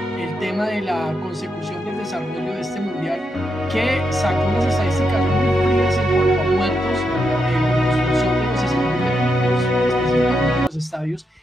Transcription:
Already playing: grand piano G#2 B3 F#4, cello section G#2, viola section A#4, violin section B4 F#5
0.37 grand piano D#4 F#4, viola section G#4, violin section B4
0.89 grand piano B3 F#4
1.38 grand piano D#3, violin section G#5
1.88 grand piano B3 F#4, cello section B3
2.37 grand piano D#4 F#4, violin section F#5
2.86 grand piano B3 F#4, cello section C#4
3.33 double bass section F#1, grand piano F#2, harp F#2, cello section D#4, french horn section F#4 A#4, viola section A#4, clarinet A#4, violin section C#5 F#5, cor anglais C#5, flute F#5
3.82 harp C#4
4.29 grand piano C#4 F#4 A#4, harp A#4
4.79 cello section C#4, harp F#4
5.28 grand piano C#2, harp C#3, cello section F#4
5.77 harp C#4
6.22 grand piano C#4 F#4 A#4, harp A#4
6.69 cello section E4, harp F#4
7.13 double bass section B1, grand piano B1, harp B2, cello section D#4, french horn section F#4 B4, clarinet B4, viola section B4, violin section D#5 F#5, cor anglais D#5, flute F#5
7.61 harp B3
8.07 grand piano B3 F#4 B4, harp B4
8.53 cello section C#4, harp F#4
8.97 grand piano F#2, harp F#3, cello section B3
9.41 cello section B3, harp B3
9.88 grand piano B3 F#4 B4, harp B4
10.32 cello section C#4, harp F#4

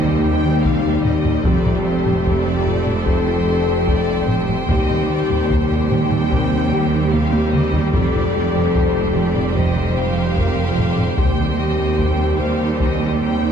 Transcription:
Already playing: tuba D#2, double bass section D#2, cello section D#2, analog synth pad G3 C4 G4 C5, viola section G3 G4, french horn section D#4, violin section C5 D#5 G5
0.04 analog synth bass D#3, synth pluck G3
0.23 analog synth bass D#2, synth pluck D#3, violin section G5
0.44 analog synth bass D#3, synth pluck G3
0.64 analog synth bass D#2, synth pluck C3, violin section F5, taiko
0.84 analog synth bass D#2, synth pluck D#3
1.05 analog synth bass D#2, violin section D#5, taiko low-mid
1.25 analog synth bass D#2, synth pluck D#3, taiko low-mid
1.44 tuba F1, double bass section F1, analog synth bass F2, cello section F2, synth pluck F3, analog synth pad A3 G4 C5, french horn section G4, viola section A4, violin section C5 D5 G5, taiko
1.66 analog synth bass F3, synth pluck C4, taiko low-mid
1.85 analog synth bass F3, violin section C5
2.06 analog synth bass F2, synth pluck A3, taiko low-mid
2.26 analog synth bass F2, synth pluck F3, violin section D5, taiko
2.47 analog synth bass F2
2.67 analog synth bass F3, synth pluck C4, taiko low-mid
2.87 analog synth bass F3, synth pluck C4, taiko low-mid
3.07 analog synth bass F2, synth pluck F3, french horn section A4, violin section C5, taiko
3.26 analog synth bass F3, synth pluck C4
3.47 analog synth bass F2, synth pluck A3
3.67 analog synth bass F3, synth pluck C4
3.88 analog synth bass F2, synth pluck F3, violin section D5, taiko
4.08 analog synth bass F2, synth pluck A3
4.28 analog synth bass F2, violin section C5, taiko low-mid
4.48 analog synth bass F2, synth pluck A3, taiko low-mid
4.69 analog synth bass D#2, cello section D#2, double bass section D#2, tuba D#2, synth pluck C3, viola section G3 G4, analog synth pad G3 C4, french horn section G4, violin section D#5, taiko
4.90 analog synth bass D#3, synth pluck G3, taiko low-mid
5.10 analog synth bass D#3, violin section D5
5.30 analog synth bass D#2, synth pluck D#3, taiko low-mid
5.50 analog synth bass D#2, synth pluck C3, violin section C5, taiko
5.72 analog synth bass D#2
5.91 analog synth bass D#3, synth pluck G3, violin section G5, taiko low-mid
6.11 analog synth bass D#3, synth pluck G3, taiko low-mid
6.32 analog synth bass D#2, synth pluck C3, french horn section C4, taiko
6.51 analog synth bass D#3, synth pluck G3
6.72 analog synth bass D#2, synth pluck D#3, french horn section G4
6.92 analog synth bass D#3, synth pluck G3
7.12 analog synth bass D#2, synth pluck C3, violin section F5, taiko high
7.33 analog synth bass D#2, synth pluck D#3, taiko high
7.53 analog synth bass D#2, violin section D#5, taiko mid
7.73 analog synth bass D#2, synth pluck D#3, taiko low
7.93 double bass section F1, tuba F1, cello section F2, analog synth bass F2, synth pluck F3, analog synth pad G4 C5, french horn section A4, violin section C5 D5 G5, taiko
8.15 analog synth bass F3, synth pluck C4, taiko low-mid
8.35 analog synth bass F3
8.55 analog synth bass F2, synth pluck A3, taiko low-mid
8.75 analog synth bass F2, synth pluck F3, violin section C5, taiko
8.96 analog synth bass F2
9.16 analog synth bass F3, violin section D5, taiko low-mid
9.36 analog synth bass F3, synth pluck C4, taiko low-mid
9.56 analog synth bass F2, synth pluck F3, french horn section C5, violin section D#5, taiko
9.76 analog synth bass F3, synth pluck C4
9.97 analog synth bass F2, synth pluck A3, violin section F5
10.18 analog synth bass F3
10.37 analog synth bass F2, synth pluck F3, french horn section A#4, taiko
10.59 analog synth bass F2, synth pluck A3
10.64 french horn section A4
10.78 analog synth bass F2, taiko low-mid
10.91 french horn section A4
10.98 analog synth bass F2, synth pluck A3, taiko low-mid
11.17 cello section D#2, tuba D#2, double bass section D#2, analog synth bass D#2, synth pluck C3, viola section G3 G4, analog synth pad G3 C4, french horn section G4, violin section G5, taiko
11.39 analog synth bass D#3, synth pluck G3
11.59 analog synth bass D#3, violin section D#5
11.79 analog synth bass D#2, synth pluck D#3
11.99 analog synth bass D#2, synth pluck C3, violin section G5, taiko
12.20 analog synth bass D#2
12.39 analog synth bass D#3, synth pluck G3, french horn section C5, violin section F5
12.60 analog synth bass D#3, synth pluck G3
12.80 analog synth bass D#2, synth pluck C3, violin section D#5, taiko
13.01 analog synth bass D#3, synth pluck G3
13.21 analog synth bass D#2, synth pluck D#3, violin section G5
13.42 analog synth bass D#3, synth pluck G3

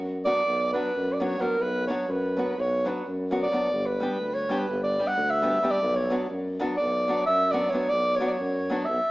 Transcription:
Already playing: tuba F#2
0.25 nylon-string guitar F#3 B3 D4 F#4, alto saxophone D5
0.47 tuba B1
0.73 nylon-string guitar F#3 B3 D4 F#4, alto saxophone B4
0.96 tuba F#2
1.13 alto saxophone D5
1.20 nylon-string guitar F#3 B3 D4 F#4, alto saxophone C#5
1.39 nylon-string guitar F#3 B3 D4 F#4, alto saxophone A#4
1.60 tuba B1, alto saxophone B4
1.87 nylon-string guitar F#3 B3 D4 F#4, alto saxophone C#5
2.08 tuba F#2, alto saxophone B4
2.37 nylon-string guitar F#3 B3 D4 F#4
2.58 tuba B1, alto saxophone C#5
2.85 nylon-string guitar F#3 B3 D4 F#4, alto saxophone B4
3.06 tuba F#2
3.31 nylon-string guitar F#3 B3 D4 F#4
3.43 alto saxophone D5
3.52 nylon-string guitar F#3 B3 D4 F#4
3.71 tuba G1
3.86 alto saxophone B4
4.00 nylon-string guitar G3 B3 D4 G4
4.20 tuba D2
4.34 alto saxophone C#5
4.49 nylon-string guitar G3 B3 D4 G4
4.59 alto saxophone B4
4.69 tuba G1
4.84 alto saxophone D5
4.99 nylon-string guitar G3 B3 D4 G4
5.08 alto saxophone F#5
5.17 tuba D2
5.31 alto saxophone E5
5.42 nylon-string guitar G3 B3 D4 G4
5.63 nylon-string guitar G3 B3 D4 G4
5.71 alto saxophone D5
5.83 tuba B1
5.96 alto saxophone C#5
6.10 nylon-string guitar F#3 B3 D4 F#4
6.30 tuba F#2
6.59 nylon-string guitar F#3 B3 D4 F#4
6.77 tuba B1, alto saxophone D5
7.08 nylon-string guitar F#3 B3 D4 F#4
7.26 tuba F#2, alto saxophone E5
7.51 nylon-string guitar F#3 B3 D4 F#4, alto saxophone D5
7.70 nylon-string guitar F#3 B3, alto saxophone C#5
7.75 nylon-string guitar D4 F#4
7.89 tuba B1, alto saxophone D5
8.16 alto saxophone C#5
8.20 nylon-string guitar F#3 B3 D4 F#4
8.27 alto saxophone C#5 D5
8.40 tuba F#2
8.70 nylon-string guitar F#3 B3 D4 F#4
8.85 alto saxophone E5
8.89 tuba B1

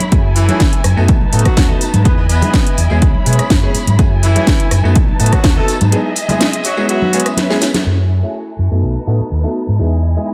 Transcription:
Already playing: violin section E4 C#5 B5
0.00 closed hi-hat, tambourine
0.11 fingered electric bass F#2, grand piano A3 C#4 E4 F#4 G#4, violin section A4 G#5, kick, closed hi-hat, tambourine
0.36 horn section E3 E4, open hi-hat, tambourine
0.48 grand piano A3 C#4 E4 F#4 G#4, closed hi-hat, tambourine, high conga
0.60 kick, snare, closed hi-hat
0.73 closed hi-hat
0.84 fingered electric bass F#2, cross-stick, open hi-hat, tambourine, high conga
0.96 fingered electric bass F#2, grand piano A3 B3 D#4 F#4 A4, tambourine
1.08 fingered electric bass B1, violin section D#4 B4 A5, kick, closed hi-hat, tambourine
1.21 high conga
1.32 fingered electric bass A2, grand piano A3 B3 D#4 F#4 A4, open hi-hat, tambourine
1.39 closed hi-hat
1.45 horn section F#3 F#4, muted fingered electric bass stroke, kick, cross-stick, closed hi-hat, tambourine
1.57 fingered electric bass D#2, kick, snare, closed hi-hat, tambourine, high conga
1.68 grand piano A3 B3 D#4 F#4 A4
1.81 open hi-hat, tambourine
1.93 fingered electric bass G#2, closed hi-hat, tambourine, high conga
2.04 fingered electric bass E2, grand piano G#3 B3 D#4 E4 G#4, horn section B3 B4, violin section E4 D#5 G#5, kick, closed hi-hat, tambourine
2.18 horn section B3 B4
2.29 horn section B3 B4, open hi-hat, tambourine
2.41 grand piano G#3 B3 D#4 E4 G#4, open hi-hat, tambourine, high conga, low conga
2.54 kick, snare, closed hi-hat
2.67 closed hi-hat
2.77 fingered electric bass E2, open hi-hat, tambourine
2.90 fingered electric bass E2, grand piano G#3 B3 C#4 E4 G#4, tambourine
3.02 fingered electric bass C#2, violin section C#5 B5, kick, closed hi-hat
3.14 high conga
3.25 fingered electric bass B2, grand piano G#3 B3 C#4 E4 G#4, open hi-hat, tambourine
3.33 closed hi-hat
3.39 muted fingered electric bass stroke, cross-stick, closed hi-hat, tambourine
3.50 fingered electric bass F#2, kick, snare, closed hi-hat, tambourine, high conga
3.62 grand piano G#3 B3 C#4 E4 G#4
3.74 muted fingered electric bass stroke, open hi-hat, tambourine
3.87 fingered electric bass G#2, closed hi-hat, tambourine, high conga
3.98 fingered electric bass F#2, grand piano A3 C#4 E4 F#4 G#4, violin section E4 A4 G#5, kick, closed hi-hat, tambourine
4.23 horn section E3 E4, open hi-hat, tambourine
4.35 grand piano A3 C#4 E4 F#4 G#4, closed hi-hat, tambourine, high conga
4.47 kick, snare, closed hi-hat
4.60 closed hi-hat
4.71 fingered electric bass F#2, cross-stick, open hi-hat, tambourine, high conga
4.83 fingered electric bass F#2, grand piano A3 B3 D#4 F#4 A4, tambourine
4.95 fingered electric bass B1, violin section D#4 B4 A5, kick, closed hi-hat
5.08 high conga
5.19 fingered electric bass A2, grand piano A3 B3 D#4 F#4 A4, open hi-hat, tambourine
5.26 closed hi-hat
5.33 horn section F#3 F#4, muted fingered electric bass stroke, kick, cross-stick, closed hi-hat
5.44 fingered electric bass D#2, kick, snare, closed hi-hat, tambourine, high conga
5.56 grand piano A3 B3 D#4 F#4 A4, horn section A3 A4
5.68 open hi-hat, tambourine
5.81 fingered electric bass G#2, closed hi-hat, tambourine, high conga
5.91 grand piano G#3 B3 D#4 E4 G#4, violin section G#4 D#5 E5, closed hi-hat, tambourine
6.16 open hi-hat, tambourine
6.28 grand piano G#3 B3 D#4 E4 G#4, open hi-hat, tambourine, high conga, low conga
6.41 snare, closed hi-hat, tambourine
6.53 closed hi-hat
6.64 horn section F#3 F#4, open hi-hat, tambourine
6.77 grand piano G#3 B3 C#4 E4 G#4, tambourine
6.89 horn section F#3 F#4, violin section C#4 B4, closed hi-hat, tambourine
7.02 high conga
7.13 grand piano G#3 B3 C#4 E4 G#4, open hi-hat, tambourine
7.20 closed hi-hat
7.26 cross-stick, closed hi-hat, tambourine
7.37 snare, closed hi-hat, tambourine, high conga
7.49 grand piano G#3 B3 C#4 E4 G#4, snare
7.61 snare, open hi-hat, tambourine
7.74 snare, closed hi-hat, tambourine, high conga
7.85 fingered electric bass F#2, grand piano A3 C#4 E4 F#4 G#4, violin section E4 A4 G#5
8.22 grand piano A3 C#4 E4 F#4 G#4
8.59 fingered electric bass F#2
8.71 fingered electric bass F#2, grand piano A3 B3 D#4 F#4 A4
8.82 fingered electric bass B1, violin section D#4 B4 A5
9.06 fingered electric bass A2, grand piano A3 B3 D#4 F#4 A4
9.20 muted fingered electric bass stroke
9.31 fingered electric bass D#2
9.43 grand piano A3 B3 D#4 F#4 A4
9.68 fingered electric bass G#2
9.79 fingered electric bass E2, grand piano G#3 B3 D#4 E4 G#4, violin section E4 D#5 G#5
10.16 grand piano G#3 B3 D#4 E4 G#4

